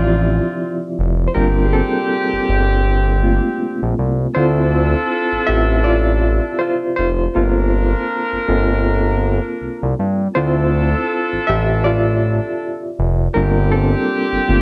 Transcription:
0.00 0.40 A1 medium
0.00 1.36 F3 medium
0.00 0.93 C4 medium
0.00 1.35 C4 medium
0.00 0.93 D4 medium
0.00 1.36 E4 medium
0.00 0.93 F4 medium
0.00 1.36 F4 medium
0.00 1.36 G4 medium
0.00 1.28 C5 medium
0.00 1.33 D5 loud
0.00 1.35 E5 loud
0.99 1.28 F1 medium
1.28 1.34 C5 medium
1.34 1.82 G1 loud
1.34 2.43 G3 medium
1.34 2.43 A#3 soft
1.34 3.93 C4 medium
1.34 1.73 C4 medium
1.34 3.93 D4 medium
1.34 1.64 D4 medium
1.34 2.43 F4 medium
1.34 3.93 G4 medium
1.34 1.67 A#4 medium
1.65 1.72 G#4 medium
1.73 3.22 C4 medium
1.73 3.93 A4 medium
2.33 2.39 G1 soft
2.49 3.40 G1 medium
3.23 3.56 A3 soft
3.23 3.56 A#3 soft
3.23 3.56 C4 soft
3.23 3.56 F4 medium
3.82 3.94 A#1 medium
3.99 4.27 C2 medium
4.34 4.95 D2 loud
4.34 5.46 C4 medium
4.34 6.93 D4 medium
4.34 5.47 E4 medium
4.34 6.92 F4 medium
4.34 5.44 F4 medium
4.34 6.93 A4 medium
4.34 5.43 C5 medium
5.32 5.38 A1 soft
5.47 6.40 A1 medium
5.47 5.81 C4 medium
5.47 5.81 E4 soft
5.47 5.81 F4 medium
5.47 5.65 G4 medium
5.47 5.63 E5 loud
5.84 6.56 F4 medium
5.84 6.55 D5 loud
6.59 6.95 F4 medium
6.59 6.95 C5 medium
6.96 7.28 F1 medium
6.96 7.35 F4 medium
6.96 8.05 C5 medium
7.34 7.95 G1 loud
7.34 8.43 A#3 medium
7.34 8.43 C4 medium
7.34 9.93 D4 medium
7.34 9.93 F4 medium
7.34 8.43 F4 medium
7.34 8.43 A4 medium
7.34 9.93 A#4 medium
8.32 8.38 G1 soft
8.48 9.40 G1 medium
8.48 8.81 A#3 soft
8.48 8.81 C4 soft
8.48 8.81 F4 medium
8.48 8.81 A4 soft
9.61 9.69 C2 soft
9.83 9.95 C2 medium
9.99 10.28 G2 medium
10.34 10.95 D2 loud
10.34 10.86 C4 medium
10.34 12.93 D4 medium
10.34 10.87 E4 soft
10.34 12.92 F4 medium
10.34 11.44 F4 medium
10.34 12.93 A4 medium
10.34 11.43 C5 loud
11.33 11.39 A1 soft
11.47 12.40 A1 medium
11.47 11.83 G4 medium
11.47 11.85 E5 loud
11.84 13.31 F4 medium
11.84 13.39 D5 loud
12.99 13.28 F1 medium
13.34 13.95 G1 loud
13.34 14.61 G3 medium
13.34 14.47 A#3 medium
13.34 14.61 C4 medium
13.34 13.73 C4 soft
13.34 14.61 D4 medium
13.34 13.70 D4 medium
13.34 14.47 F4 medium
13.34 14.61 G4 medium
13.34 13.73 A#4 medium
13.72 14.47 C4 medium
13.72 14.61 A4 medium
14.32 14.38 G1 soft
14.47 14.61 G1 medium
14.47 14.61 A3 medium
14.47 14.61 A#3 soft
14.47 14.61 C4 soft
14.47 14.61 F4 medium

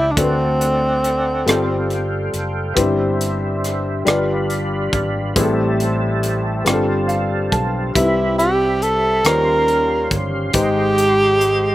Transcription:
0.00 0.14 C#2 medium
0.00 0.12 G3 soft
0.00 0.12 C4 soft
0.00 0.13 E4 medium
0.00 0.13 E4 soft
0.00 0.13 B4 soft
0.00 0.12 D5 medium
0.00 0.14 E5 soft
0.00 0.13 G5 soft
0.11 0.20 D4 soft
0.16 1.43 D2 medium
0.16 1.43 D3 soft
0.16 1.47 A3 soft
0.16 2.34 C4 medium
0.16 1.47 D4 soft
0.16 1.47 F#4 soft
0.16 2.74 A4 medium
0.16 0.24 B4 soft
0.16 1.45 D5 soft
0.16 1.45 F#5 medium
0.16 kick medium
0.16 closed hi-hat medium
0.25 1.51 C5 medium
0.61 closed hi-hat soft
1.04 closed hi-hat soft
1.46 2.29 G1 medium
1.46 2.74 G3 medium
1.46 2.74 C4 medium
1.46 2.77 F4 medium
1.46 2.77 A4 medium
1.46 2.76 F5 medium
1.46 2.75 G5 soft
1.46 cross-stick medium
1.46 closed hi-hat medium
1.90 closed hi-hat soft
2.34 2.73 F#1 medium
2.34 closed hi-hat soft
2.74 4.02 G1 medium
2.74 4.02 G2 medium
2.74 4.04 G3 medium
2.74 4.06 C4 medium
2.74 4.06 E4 medium
2.74 5.33 G4 medium
2.74 4.04 C5 soft
2.74 4.07 C5 medium
2.74 4.04 E5 soft
2.74 kick medium
2.74 closed hi-hat medium
3.21 closed hi-hat soft
3.64 cross-stick soft
3.64 closed hi-hat soft
4.05 4.89 G1 medium
4.05 5.32 G2 medium
4.05 5.34 G3 medium
4.05 5.36 D4 medium
4.05 5.36 F4 medium
4.05 5.36 B4 medium
4.05 5.34 D5 soft
4.05 5.34 F5 soft
4.05 5.35 B5 medium
4.05 cross-stick medium
4.05 closed hi-hat medium
4.50 closed hi-hat soft
4.93 5.33 G#1 medium
4.93 kick medium
4.93 closed hi-hat soft
5.36 6.62 A1 medium
5.36 6.62 A2 medium
5.36 6.63 G3 medium
5.36 6.64 C4 medium
5.36 6.66 E4 medium
5.36 10.50 G4 soft
5.36 5.43 G#4 medium
5.36 7.93 C5 soft
5.36 6.64 E5 soft
5.36 7.93 A5 medium
5.36 kick medium
5.36 closed hi-hat medium
5.43 6.69 A4 medium
5.80 closed hi-hat soft
6.23 closed hi-hat soft
6.65 7.48 G1 medium
6.65 7.91 G2 medium
6.65 7.94 G3 medium
6.65 7.95 C4 medium
6.65 7.95 F4 medium
6.65 6.72 G4 medium
6.65 7.95 F5 soft
6.65 cross-stick medium
6.65 closed hi-hat medium
6.73 7.99 A4 medium
7.08 7.49 F5 medium
7.08 closed hi-hat soft
7.52 7.92 B1 medium
7.52 7.92 A5 medium
7.52 kick medium
7.52 closed hi-hat soft
7.95 9.21 C2 medium
7.95 9.21 C3 medium
7.95 9.23 G3 soft
7.95 9.24 C4 soft
7.95 9.25 C4 soft
7.95 8.02 D#4 soft
7.95 8.36 E4 medium
7.95 9.26 B4 medium
7.95 9.24 E5 soft
7.95 9.23 B5 medium
7.95 kick medium
7.95 closed hi-hat medium
8.03 9.29 E4 soft
8.39 8.84 G4 medium
8.39 closed hi-hat soft
8.82 9.27 A4 medium
8.82 closed hi-hat soft
9.24 10.07 D#2 medium
9.24 10.51 D#3 soft
9.24 10.55 G3 medium
9.24 10.53 C#4 soft
9.24 10.55 C#4 soft
9.24 10.55 F4 soft
9.24 10.12 A#4 medium
9.24 10.53 C5 medium
9.24 10.53 F5 soft
9.24 10.53 C6 medium
9.24 cross-stick medium
9.24 closed hi-hat medium
9.68 closed hi-hat soft
10.11 10.51 G1 medium
10.11 kick medium
10.11 closed hi-hat soft
10.53 11.75 G#1 medium
10.53 11.75 G#2 medium
10.53 11.75 G#3 medium
10.53 11.75 D#4 soft
10.53 11.75 G4 medium
10.53 11.75 G4 soft
10.53 11.75 C5 medium
10.53 11.75 D#5 soft
10.53 11.75 G5 soft
10.53 11.75 C6 medium
10.53 kick medium
10.53 closed hi-hat medium
10.98 closed hi-hat soft
11.41 closed hi-hat soft

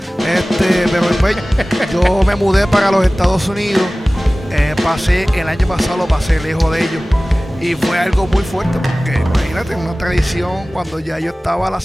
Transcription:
0.19 snare soft
0.35 snare medium
0.50 snare medium
0.60 snare medium
0.70 snare medium
0.86 snare medium
1.01 snare medium
1.11 snare medium
1.20 kick loud
1.20 crash medium
1.52 kick medium
1.52 closed hi-hat medium
1.71 finger snap loud
1.71 snare medium
1.71 closed hi-hat medium
2.02 kick medium
2.02 closed hi-hat medium
2.22 kick medium
2.22 closed hi-hat medium
2.54 kick medium
2.54 closed hi-hat medium
2.72 finger snap medium
2.72 snare medium
2.72 closed hi-hat medium
3.04 kick medium
3.04 closed hi-hat medium
3.24 kick loud
3.24 closed hi-hat medium
3.56 closed hi-hat medium
3.67 snare soft
3.75 finger snap loud
3.75 snare loud
3.75 closed hi-hat medium
4.06 kick medium
4.06 closed hi-hat medium
4.17 snare soft
4.26 kick medium
4.26 closed hi-hat medium
4.58 kick medium
4.58 closed hi-hat medium
4.77 finger snap loud
4.77 snare loud
4.77 closed hi-hat medium
5.08 kick medium
5.08 closed hi-hat medium
5.28 kick loud
5.28 closed hi-hat medium
5.60 kick medium
5.60 closed hi-hat medium
5.79 finger snap loud
5.79 snare medium
5.79 closed hi-hat medium
6.10 kick medium
6.10 closed hi-hat medium
6.20 snare soft
6.29 kick medium
6.29 closed hi-hat medium
6.61 kick medium
6.61 closed hi-hat medium
6.71 snare soft
6.80 finger snap loud
6.80 snare loud
6.80 closed hi-hat medium
7.12 kick medium
7.12 open hi-hat soft
7.31 kick loud
7.31 closed hi-hat medium
7.63 closed hi-hat medium
7.82 finger snap loud
7.82 snare medium
7.82 closed hi-hat medium
8.13 kick medium
8.13 closed hi-hat medium
8.33 kick medium
8.33 snare soft
8.65 high tom medium
8.75 high tom medium
8.84 finger snap medium
8.84 mid tom medium
9.16 floor tom medium
9.26 floor tom medium
9.35 finger snap medium
9.35 kick loud
9.35 snare medium
10.18 finger snap medium
10.18 kick loud
10.18 crash medium

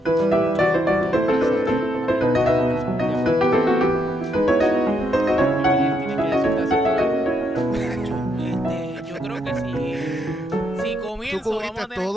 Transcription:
0.05 0.58 E3 medium
0.05 0.31 E4 medium
0.05 0.33 B4 loud
0.20 0.41 G3 medium
0.31 0.55 E4 medium
0.31 0.58 G4 medium
0.31 0.59 E5 loud
0.46 0.68 G3 soft
0.59 1.13 E3 medium
0.59 0.73 F#4 medium
0.59 0.73 D5 loud
0.74 0.87 E4 medium
0.74 0.88 C5 medium
0.87 1.09 G3 medium
0.87 1.13 F#4 medium
0.87 1.14 D5 medium
1.01 1.13 E4 medium
1.13 1.67 A3 medium
1.13 1.27 E4 medium
1.13 1.27 C5 medium
1.28 1.41 C4 medium
1.28 1.42 A4 medium
1.41 1.67 D4 medium
1.41 1.63 E4 medium
1.41 1.68 B4 medium
1.55 1.67 C4 soft
1.67 2.20 A3 medium
1.67 1.93 C4 medium
1.67 2.07 A4 medium
1.82 2.03 E4 soft
1.95 2.16 C4 medium
2.08 2.21 E4 medium
2.08 2.21 C5 medium
2.21 2.73 B2 medium
2.21 2.34 D#4 medium
2.21 2.34 B4 medium
2.35 2.56 B3 medium
2.35 2.48 F#4 medium
2.35 2.48 D#5 loud
2.46 2.69 D#4 medium
2.46 2.97 B4 medium
2.46 3.00 E5 loud
2.61 2.82 B3 medium
2.74 3.25 B2 medium
2.88 3.09 F#3 soft
2.99 3.22 D#4 medium
2.99 3.25 F#4 medium
2.99 3.26 D#5 medium
3.14 3.27 B3 medium
3.26 3.80 E3 medium
3.26 3.39 E4 medium
3.26 3.40 B4 loud
3.41 3.53 B3 medium
3.41 3.54 G4 loud
3.53 3.66 C4 medium
3.53 3.75 E4 medium
3.53 3.66 A4 medium
3.67 3.80 A3 medium
3.67 3.80 B3 soft
3.67 3.80 F#4 medium
3.81 4.33 E3 medium
3.81 4.06 B3 medium
3.81 4.34 G4 medium
3.94 4.15 E4 soft
4.08 4.29 B3 medium
4.21 4.34 E4 medium
4.33 4.85 G#3 medium
4.33 4.47 D#4 medium
4.33 4.47 B4 loud
4.48 4.68 B3 medium
4.48 4.60 E4 medium
4.48 4.60 C#5 loud
4.60 4.82 D#4 medium
4.60 5.10 F#4 medium
4.60 5.12 D#5 loud
4.74 4.87 B3 soft
4.87 5.37 G#3 medium
5.00 5.21 C4 medium
5.13 5.25 D#4 medium
5.13 5.26 C5 loud
5.27 5.39 C4 medium
5.27 5.39 F#4 medium
5.27 5.39 D#5 medium
5.38 5.90 C#3 medium
5.38 5.63 E4 medium
5.38 5.64 C#5 loud
5.53 5.73 C#4 medium
5.64 5.86 E4 medium
5.64 6.15 C#5 medium
5.64 6.18 F#5 loud
5.78 6.00 C#4 medium
5.92 6.43 C#3 medium
6.06 6.26 G#3 soft
6.18 6.40 E4 medium
6.18 6.31 G#4 medium
6.18 6.31 E5 medium
6.32 6.45 C#4 medium
6.32 6.45 F#4 medium
6.32 6.45 D#5 medium
6.44 6.98 A3 medium
6.44 6.70 E4 medium
6.44 6.71 C#5 medium
6.57 6.79 C#4 medium
6.71 6.94 E4 medium
6.71 6.84 A4 medium
6.71 6.85 F#5 medium
6.85 6.99 C#4 soft
6.85 6.99 G#4 medium
6.85 6.99 E5 medium
6.98 7.53 A#3 medium
6.98 7.25 F#4 medium
6.98 7.26 D#5 medium
7.13 7.35 C#4 soft
7.26 7.53 E4 medium
7.26 7.55 C#5 medium
7.41 7.55 C#4 soft
7.55 8.10 B2 medium
7.55 7.83 E4 medium
7.55 8.39 B4 medium
7.70 7.92 G#3 soft
7.84 8.06 E4 soft
7.98 8.11 G#3 soft
8.11 8.65 B2 medium
8.25 8.47 F#3 soft
8.39 8.61 D#4 soft
8.53 8.66 F#3 soft
8.65 9.05 E3 soft
8.65 9.46 E5 medium
9.20 9.45 C#3 soft
9.46 9.73 B2 soft
9.46 9.73 C#5 medium
9.73 9.99 C#3 soft
9.73 10.52 B4 medium
10.01 10.25 D#3 medium
10.27 10.52 E3 medium
10.52 10.78 F#3 medium
10.52 10.79 A4 medium
10.79 11.09 A#3 medium
10.79 11.09 C#5 medium

